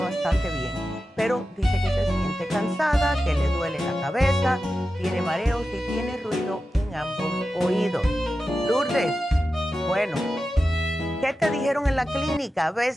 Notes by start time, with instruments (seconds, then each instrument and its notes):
Already playing: steel-string acoustic guitar G3 B3 D4 E4, violin B4
0.11 violin D5, ride
0.30 upright bass A1, violin E5, kick, ride
0.74 steel-string acoustic guitar G3 A3 C#4 E4, ride
1.17 steel-string acoustic guitar G3 A3 C#4 E4, snare, ride
1.63 upright bass F#1, violin F#5, kick, ride
1.87 violin D5
2.07 steel-string acoustic guitar F#3 A#3 C#4 E4, violin C#5, ride
2.40 violin B4
2.50 steel-string acoustic guitar F#3 A#3 C#4 E4, violin C#5, snare, ride
2.71 ride
2.93 upright bass C#2, violin F5, kick, ride
3.15 violin D#5 F5
3.26 violin D#5
3.36 steel-string acoustic guitar F3 G#3 C#4 F4, violin C#5, ride
3.68 violin C5
3.78 steel-string acoustic guitar F3 G#3 C#4 F4, violin C#5, snare, ride
4.21 upright bass F#2, steel-string acoustic guitar F#3 B3 C#4 F#4, violin C#5, kick, ride
4.42 violin B4
4.61 upright bass F#2, steel-string acoustic guitar F#3 A#3 C#4 F#4, violin A#4, ride
4.94 violin B4
5.03 steel-string acoustic guitar F#3 A#3 C#4 F#4, violin C#5, snare, ride
5.12 violin B4
5.18 violin C#5
5.25 ride
5.36 violin A#4
5.46 upright bass B1, violin B4, kick, ride
5.88 steel-string acoustic guitar A3 B3 D4 F#4, ride
6.31 steel-string acoustic guitar A3 B3 D4 F#4, snare, ride
6.75 upright bass B1, kick, closed hi-hat
6.97 violin D#5
7.18 steel-string acoustic guitar F#3 B3 D#4 F#4, violin C#5, closed hi-hat
7.41 violin B4
7.60 steel-string acoustic guitar F#3 B3 D#4 F#4, violin B4, snare, closed hi-hat
8.03 upright bass A#1, violin C5, kick, closed hi-hat
8.26 violin A#4
8.39 violin D#5
8.46 steel-string acoustic guitar G#3 A#3 D4 F4, violin D5, closed hi-hat
8.88 steel-string acoustic guitar G#3 A#3 D4 F4, violin F5, snare, closed hi-hat
9.31 upright bass D#2, kick, closed hi-hat
9.54 violin D#5
9.72 steel-string acoustic guitar A#3 C#4 D#4 F#4, violin C#5, closed hi-hat
9.95 violin B4
10.14 steel-string acoustic guitar A#3 C#4 D#4 F#4, violin B4, snare, closed hi-hat
10.37 violin C#5
10.57 upright bass E2, violin E5, kick, closed hi-hat
10.99 steel-string acoustic guitar G#3 B3 E4 G#4, closed hi-hat
11.42 steel-string acoustic guitar G#3 B3 E4 G#4, snare, closed hi-hat
11.85 upright bass D#2, kick, closed hi-hat
12.07 violin D#5
12.27 steel-string acoustic guitar A#3 C#4 D#4 G4, violin C#5, closed hi-hat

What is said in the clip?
bastante bien pero dice que se siente cansada, que le duele la cabeza, tiene mareos y tiene ruido en ambos oídos. Lourdes, bueno, ¿qué te dijeron en la clínica?